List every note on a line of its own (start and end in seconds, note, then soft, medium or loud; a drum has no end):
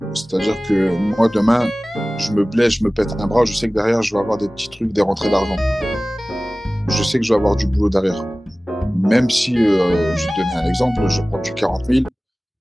0.00 0.34 A#1 medium
0.00 0.13 D#3 soft
0.00 0.13 G#3 soft
0.00 0.13 C#4 soft
0.00 0.13 G4 soft
0.00 0.13 A#4 medium
0.37 0.50 G#1 medium
0.37 0.49 G3 medium
0.37 0.49 C4 soft
0.37 0.50 F4 soft
0.37 0.90 G#4 medium
0.37 0.50 A#4 medium
0.37 0.50 C#5 medium
0.51 1.42 F1 medium
0.87 1.41 F3 soft
0.87 1.41 A#3 soft
0.87 1.41 D#4 medium
0.87 1.42 G#4 soft
0.87 1.12 A#4 medium
0.87 1.42 C5 medium
1.11 1.47 C5 medium
1.46 1.58 A1 medium
1.59 2.64 A#1 medium
1.59 1.81 C#5 medium
1.83 2.29 F5 medium
1.95 2.50 D#3 medium
1.95 2.50 G#3 medium
1.95 2.50 C#4 medium
1.95 2.50 G4 medium
1.95 2.50 A#4 medium
2.68 3.72 F1 medium
3.03 3.58 D#3 medium
3.03 3.59 G#3 soft
3.03 3.59 C#4 soft
3.03 3.59 G4 soft
3.03 3.59 A#4 medium
3.76 4.81 A#1 medium
4.14 4.68 C3 medium
4.14 4.68 G3 medium
4.14 4.68 F4 medium
4.14 4.68 A#4 medium
4.14 4.68 C#5 medium
4.84 5.20 D#2 medium
5.20 5.56 C#2 medium
5.20 5.42 F#3 medium
5.20 5.42 C4 medium
5.20 5.42 F4 medium
5.20 5.55 G#4 medium
5.20 5.42 A#4 medium
5.20 5.42 D#5 medium
5.57 5.69 C2 medium
5.57 5.83 D#5 medium
5.69 5.80 A#1 soft
5.80 5.92 F#1 medium
5.80 5.92 F3 medium
5.80 5.92 A#3 medium
5.80 5.92 D#4 medium
5.80 5.93 G#4 medium
5.80 5.93 A#4 medium
5.80 5.96 C#5 medium
5.92 6.28 A#1 medium
5.92 6.17 C5 medium
6.18 6.85 A#4 medium
6.29 6.64 F#1 medium
6.29 6.50 F#3 medium
6.29 6.50 C4 medium
6.29 6.50 F4 soft
6.29 6.50 A#4 medium
6.29 6.50 D#5 medium
6.65 7.00 G#1 medium
6.88 7.00 D#3 medium
6.88 7.00 G#3 medium
6.88 7.00 C#4 medium
6.88 7.00 F#4 medium
6.88 7.00 C5 medium
7.02 7.36 A#1 medium
7.36 7.72 C2 medium
7.36 7.58 F3 medium
7.36 7.58 A#3 medium
7.36 7.58 D#4 medium
7.36 7.58 G#4 medium
7.36 7.58 C#5 medium
7.73 7.95 D2 medium
7.97 muted upright bass stroke soft
8.09 8.31 D#2 medium
8.09 8.30 F3 medium
8.09 8.30 A#3 medium
8.09 8.30 D#4 medium
8.09 8.30 G#4 medium
8.09 8.30 C#5 medium
8.33 muted upright bass stroke soft
8.46 8.81 F2 medium
8.67 8.80 F#3 medium
8.67 8.80 C4 medium
8.67 8.80 F4 medium
8.67 8.80 A#4 medium
8.67 8.80 D#5 medium
8.81 9.16 G#2 medium
9.04 9.51 F#3 medium
9.04 9.51 B3 medium
9.04 9.51 E4 medium
9.04 9.51 A4 medium
9.04 9.51 D#5 medium
9.18 9.53 F#2 medium
9.54 9.89 E2 medium
9.54 9.95 G#4 medium
9.88 10.24 D#2 medium
9.88 10.10 E3 medium
9.88 10.10 A3 medium
9.88 10.10 D#4 medium
9.88 10.10 G#4 medium
9.88 10.10 B4 medium
9.94 10.18 D#5 medium
10.16 10.31 C#5 loud
10.25 10.60 C#2 medium
10.30 10.54 G#5 loud
10.52 11.22 F#5 medium
10.61 10.96 B1 medium
10.96 11.32 G#1 loud
10.96 11.18 E3 medium
10.96 11.18 A3 medium
10.96 11.18 D#4 medium
10.96 11.18 G#4 medium
10.96 11.18 B4 medium
11.32 11.68 A1 medium
11.32 11.87 F#3 medium
11.32 11.88 B3 medium
11.32 11.88 E4 medium
11.32 11.88 A4 medium
11.32 11.88 C#5 medium
11.69 12.04 B1 medium
12.05 12.08 C#2 medium
12.05 12.08 E3 medium
12.05 12.08 A3 medium
12.05 12.08 D#4 medium